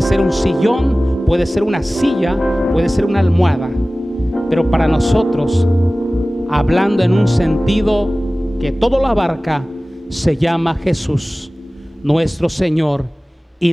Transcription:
Already playing: sub bass F1, tine electric piano C4 E4 F4 C5
0.00 tine electric piano G3 C4 E4 F4
0.04 tine electric piano C5
0.28 sub bass F1, tine electric piano G3 C4 E4
0.34 tine electric piano F4 A4
0.78 sub bass C2
1.38 sub bass F1
1.81 sub bass F1
1.95 tine electric piano G3 C4 E4 F4 C5
2.27 sub bass F1
2.38 tine electric piano G3 C4 E4 F4 C5
2.65 tine electric piano A#3 C4 D4
2.69 sub bass A#1, tine electric piano F4 A4
3.16 sub bass F2
3.75 sub bass A#1
4.18 sub bass A#1
4.32 tine electric piano A#3 C4 D4 F4 A#4
4.64 sub bass A#1
4.75 tine electric piano A#3 C4 D4 F4 A#4
5.03 sub bass A#1, tine electric piano A#3 C4
5.07 tine electric piano D4 F4 A4
5.53 sub bass F2
6.12 sub bass A#1
6.55 sub bass A#1
6.70 tine electric piano A#3 C4 D4 F4 A#4
7.01 sub bass A#2
7.12 tine electric piano A#3 C4 D4 F4 A#4
7.39 tine electric piano G3 C4
7.44 sub bass F1, tine electric piano E4 F4
7.50 tine electric piano A4

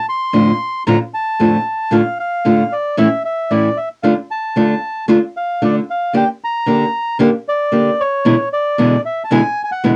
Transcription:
0.09 bandoneon C6
0.33 nylon-string guitar F2 A2 D3 A3 D4 F4
0.87 nylon-string guitar F2 A2 D3 A3 D4 F4, bandoneon A#5
1.14 bandoneon A5
1.39 nylon-string guitar F2 A2 D3 A3 D4 F4
1.91 nylon-string guitar A2 D3 A3 D4 F4, bandoneon F5
2.20 bandoneon F5
2.45 nylon-string guitar A2 D3 A3 D4 F4
2.72 bandoneon D5
2.97 nylon-string guitar A2 E3 A3 C#4 E4, bandoneon E5
3.25 bandoneon E5
3.51 nylon-string guitar A2 E3 A3 C#4 E4, bandoneon D5
3.77 bandoneon E5
4.03 nylon-string guitar D3 A3 D4 F4, bandoneon F5
4.31 bandoneon A5
4.56 nylon-string guitar D3 A3 D4 F4
5.08 nylon-string guitar D3 A3 D4 F4
5.37 bandoneon F5
5.62 nylon-string guitar D3 A3 D4 F4, bandoneon D5
5.90 bandoneon F5
6.13 nylon-string guitar D3 A#3 D4 G4, bandoneon G5
6.44 bandoneon A#5
6.66 nylon-string guitar D3 A#3 D4 G4
7.19 nylon-string guitar D3 A#3 D4 G4
7.48 bandoneon D5
7.72 nylon-string guitar D3 A#3 D4 G4
8.00 bandoneon C#5
8.25 nylon-string guitar E2 B2 D3 G#3 B3 E4
8.53 bandoneon D5
8.78 nylon-string guitar E2 B2 D3 G#3 B3 E4
9.05 bandoneon E5
9.24 bandoneon A5
9.30 nylon-string guitar E2 B2 D3 G#3 B3 E4, bandoneon G#5
9.64 bandoneon G#5
9.71 bandoneon F#5
9.84 nylon-string guitar E2 B2 D3 G#3 B3 E4

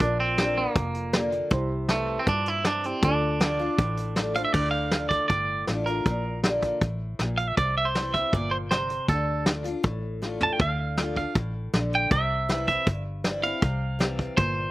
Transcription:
Already playing: clean electric guitar D4
0.00 fingered electric bass A#1, steel-string acoustic guitar A#2, upright piano F4 A#4 D5, kick, closed hi-hat
0.20 clean electric guitar C4
0.38 steel-string acoustic guitar D3 A#3 D4 F4, snare, closed hi-hat
0.58 clean electric guitar A#3
0.75 fingered electric bass F1, steel-string acoustic guitar F2, kick, closed hi-hat
0.94 closed hi-hat
1.13 steel-string acoustic guitar D3 A#3 D4 F4, snare, closed hi-hat
1.32 closed hi-hat
1.51 fingered electric bass C2, steel-string acoustic guitar C3, upright piano E4 G4 C5, kick, closed hi-hat
1.89 steel-string acoustic guitar E3 G3 C4 E4, clean electric guitar A3, snare, closed hi-hat
2.19 clean electric guitar C4
2.27 fingered electric bass G2, steel-string acoustic guitar A#2, clean electric guitar D4, kick, closed hi-hat
2.46 clean electric guitar E4, closed hi-hat
2.65 steel-string acoustic guitar C3, clean electric guitar D4, snare, closed hi-hat
2.84 clean electric guitar C4, upright piano E4 G4 D5, closed hi-hat
3.02 fingered electric bass D2, steel-string acoustic guitar D3, clean electric guitar D4, upright piano F4 A4 D5, kick, closed hi-hat
3.40 steel-string acoustic guitar D3 A3 D4 F4, snare, closed hi-hat
3.59 steel-string acoustic guitar D4 F4
3.78 fingered electric bass A1, steel-string acoustic guitar A2, kick, closed hi-hat
3.97 closed hi-hat
4.16 steel-string acoustic guitar D3 A3 D4 F4, snare, closed hi-hat
4.34 steel-string acoustic guitar D4 F4, upright piano F4 A4 C5, clean electric guitar F5, closed hi-hat
4.45 clean electric guitar E5
4.53 fingered electric bass D2, steel-string acoustic guitar D3, clean electric guitar D5, kick, crash
4.71 clean electric guitar F5
4.91 steel-string acoustic guitar D3 A3 D4 F4, snare, closed hi-hat
5.09 clean electric guitar D5, kick, closed hi-hat
5.28 fingered electric bass G1, steel-string acoustic guitar A2, clean electric guitar D5, kick, closed hi-hat
5.67 fingered electric bass A1, steel-string acoustic guitar D3 A3 D4 F4, snare, closed hi-hat
5.86 steel-string acoustic guitar D4 F4, clean electric guitar A#4, closed hi-hat
6.05 fingered electric bass A#1, steel-string acoustic guitar A#2, kick, closed hi-hat
6.43 steel-string acoustic guitar D3 A#3 D4 F4, snare, closed hi-hat
6.62 kick, closed hi-hat
6.81 fingered electric bass A1, kick, closed hi-hat
7.19 fingered electric bass A#1, steel-string acoustic guitar A#2, snare, closed hi-hat
7.38 clean electric guitar F5, closed hi-hat
7.48 clean electric guitar E5
7.57 fingered electric bass C2, steel-string acoustic guitar C3, clean electric guitar D5, kick, closed hi-hat
7.78 clean electric guitar E5
7.85 clean electric guitar C5
7.95 steel-string acoustic guitar E3 G3 C4 E4, snare, closed hi-hat
8.14 steel-string acoustic guitar C4 E4, clean electric guitar E5, kick, closed hi-hat
8.33 fingered electric bass G1, steel-string acoustic guitar A#2, clean electric guitar D5, kick, closed hi-hat
8.51 clean electric guitar C5
8.71 steel-string acoustic guitar C3, clean electric guitar C5, snare, closed hi-hat
8.90 closed hi-hat
9.08 fingered electric bass D2, steel-string acoustic guitar D3, clean electric guitar A4, kick, closed hi-hat
9.46 steel-string acoustic guitar D3 A3 D4 F4, snare, closed hi-hat
9.64 steel-string acoustic guitar D4 F4, closed hi-hat
9.84 fingered electric bass A1, steel-string acoustic guitar A2, kick, closed hi-hat
10.22 steel-string acoustic guitar D3 A3 D4 F4, snare
10.41 clean electric guitar A5, floor tom
10.53 clean electric guitar G5
10.59 fingered electric bass D2, steel-string acoustic guitar D3, clean electric guitar F5, kick, closed hi-hat
10.97 steel-string acoustic guitar D3 A3 D4 F4, snare, closed hi-hat
11.16 steel-string acoustic guitar D4 F4, clean electric guitar F5, kick, closed hi-hat
11.35 fingered electric bass A1, steel-string acoustic guitar A2, kick, closed hi-hat
11.74 fingered electric bass A#1, steel-string acoustic guitar D3, snare, closed hi-hat
11.92 clean electric guitar G5, closed hi-hat
12.11 fingered electric bass C2, steel-string acoustic guitar C3, clean electric guitar E5, kick, closed hi-hat
12.49 steel-string acoustic guitar E3 G3 C4 E4, snare, closed hi-hat
12.67 steel-string acoustic guitar C4 E4, clean electric guitar E5, kick, closed hi-hat
12.87 fingered electric bass G1, steel-string acoustic guitar G2, kick, closed hi-hat
13.24 steel-string acoustic guitar E3 G3 C4 E4, snare, closed hi-hat
13.43 steel-string acoustic guitar C4 E4, clean electric guitar F5, closed hi-hat
13.62 fingered electric bass C2, steel-string acoustic guitar C3, kick, closed hi-hat
13.99 steel-string acoustic guitar E3 G3 C4, snare, closed hi-hat
14.19 kick, closed hi-hat
14.37 fingered electric bass G1, steel-string acoustic guitar A#2, clean electric guitar C5, kick, closed hi-hat

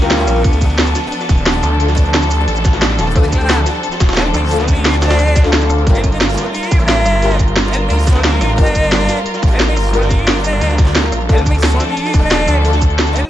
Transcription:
Already playing: string section G3 G4 A#4
0.02 brass ensemble F4 G4 A#4, snare, closed hi-hat
0.11 detuned saw bass D2, snare, closed hi-hat
0.19 snare
0.27 detuned saw bass A#1, cross-stick, closed hi-hat, open hi-hat, shaker
0.36 closed hi-hat
0.44 detuned saw bass D2, string section F3 D4 A4, brass ensemble D4 F4 A4, kick, closed hi-hat
0.53 closed hi-hat, shaker
0.61 kick, closed hi-hat, shaker
0.70 closed hi-hat
0.78 snare, closed hi-hat
0.87 shaker
0.95 snare, closed hi-hat, open hi-hat, shaker
1.04 closed hi-hat
1.12 closed hi-hat
1.21 snare, shaker
1.29 detuned saw bass D#1, kick, closed hi-hat, open hi-hat, shaker
1.38 closed hi-hat
1.46 snare, closed hi-hat
1.63 detuned saw bass D2, cross-stick, closed hi-hat, open hi-hat, shaker
1.80 brass ensemble D4 F4 A4, closed hi-hat
1.88 snare, shaker
1.97 kick, closed hi-hat, shaker
2.05 closed hi-hat
2.14 snare, closed hi-hat
2.22 snare, shaker
2.31 closed hi-hat, open hi-hat, shaker
2.48 detuned saw bass A1, closed hi-hat
2.56 shaker
2.65 kick, snare, closed hi-hat, shaker
2.73 snare, closed hi-hat
2.82 snare, closed hi-hat
2.90 snare
2.99 detuned saw bass D#1, cross-stick, snare, closed hi-hat, open hi-hat, shaker
3.07 closed hi-hat
3.16 detuned saw bass D2, string section C4, brass ensemble D4 F4 A4, kick, closed hi-hat
3.24 closed hi-hat, shaker
3.33 kick, closed hi-hat, shaker
3.41 closed hi-hat
3.49 snare, closed hi-hat
3.58 shaker
3.66 snare, closed hi-hat, open hi-hat, shaker
3.75 closed hi-hat
3.83 closed hi-hat
3.92 snare, shaker
4.00 detuned saw bass D#1, kick, snare, closed hi-hat, shaker
4.09 snare, closed hi-hat
4.13 snare, closed hi-hat
4.17 snare, closed hi-hat
4.34 detuned saw bass D2, cross-stick, closed hi-hat, open hi-hat, shaker
4.51 brass ensemble D4 F4 A4, closed hi-hat
4.60 snare, shaker
4.68 kick, closed hi-hat, shaker
4.77 closed hi-hat
4.85 snare, closed hi-hat
4.94 snare, shaker
5.02 snare, closed hi-hat, open hi-hat, shaker
5.10 cross-stick, snare, closed hi-hat
5.19 detuned saw bass D2, closed hi-hat
5.27 closed hi-hat, shaker
5.36 kick, snare, closed hi-hat, shaker
5.44 brass ensemble D4 F4 A4, snare, closed hi-hat
5.53 snare, closed hi-hat
5.61 snare, shaker
5.70 cross-stick, closed hi-hat, open hi-hat, shaker
5.78 closed hi-hat
5.87 detuned saw bass G1, string section G3 F4 A#4, brass ensemble F4 G4 A#4, kick, closed hi-hat
5.95 closed hi-hat, shaker
6.04 kick, closed hi-hat, shaker
6.12 closed hi-hat
6.21 snare, closed hi-hat
6.29 shaker
6.38 snare, closed hi-hat, open hi-hat, shaker
6.46 closed hi-hat
6.55 closed hi-hat
6.63 snare, shaker
6.72 detuned saw bass A1, kick, closed hi-hat, open hi-hat, shaker
6.80 closed hi-hat
6.88 snare, closed hi-hat
7.05 detuned saw bass G1, cross-stick, closed hi-hat, open hi-hat, shaker
7.22 brass ensemble F4 G4 A#4, closed hi-hat
7.31 snare, shaker
7.39 kick, closed hi-hat, shaker
7.48 closed hi-hat
7.56 snare, closed hi-hat
7.65 snare, shaker
7.73 closed hi-hat, open hi-hat, shaker
7.90 detuned saw bass D2, closed hi-hat
7.99 shaker
8.07 kick, snare, closed hi-hat, shaker
8.16 snare, closed hi-hat
8.24 snare, closed hi-hat
8.33 snare
8.41 detuned saw bass A1, cross-stick, snare, closed hi-hat, open hi-hat, shaker
8.50 closed hi-hat
8.58 detuned saw bass G1, brass ensemble F4 G4 A#4, kick, closed hi-hat
8.66 closed hi-hat, shaker
8.75 kick, closed hi-hat, shaker
8.83 closed hi-hat
8.92 snare, closed hi-hat
9.00 shaker
9.09 snare, closed hi-hat, open hi-hat, shaker
9.17 closed hi-hat
9.26 closed hi-hat
9.34 snare, shaker
9.43 detuned saw bass A1, kick, closed hi-hat, open hi-hat, shaker
9.51 closed hi-hat
9.60 snare, closed hi-hat
9.77 detuned saw bass G1, cross-stick, closed hi-hat, open hi-hat, shaker
9.94 brass ensemble F4 G4 A#4, closed hi-hat
10.02 snare, shaker
10.11 kick, closed hi-hat, shaker
10.19 closed hi-hat
10.27 snare, closed hi-hat
10.36 snare, shaker
10.44 closed hi-hat, open hi-hat, shaker
10.53 cross-stick, closed hi-hat
10.61 detuned saw bass D2, closed hi-hat
10.70 shaker
10.78 kick, snare, closed hi-hat, shaker
10.87 snare, closed hi-hat
10.95 detuned saw bass D2, snare, closed hi-hat
11.04 snare
11.12 detuned saw bass A#1, cross-stick, closed hi-hat, open hi-hat, shaker
11.21 closed hi-hat
11.29 detuned saw bass D2, string section F3 D4 A4, brass ensemble D4 F4 A4, kick, closed hi-hat
11.38 closed hi-hat, shaker
11.46 kick, closed hi-hat, shaker
11.55 closed hi-hat
11.63 snare, closed hi-hat
11.72 shaker
11.80 snare, closed hi-hat, open hi-hat, shaker
11.89 closed hi-hat
11.97 closed hi-hat
12.05 snare, shaker
12.14 detuned saw bass D#1, kick, closed hi-hat, open hi-hat, shaker
12.22 closed hi-hat
12.31 snare, closed hi-hat
12.48 detuned saw bass D2, cross-stick, closed hi-hat, open hi-hat, shaker
12.65 brass ensemble D4 F4 A4, closed hi-hat
12.73 snare, shaker
12.82 kick, closed hi-hat, shaker
12.90 closed hi-hat
12.99 snare, closed hi-hat
13.07 snare, shaker
13.16 closed hi-hat, open hi-hat, shaker

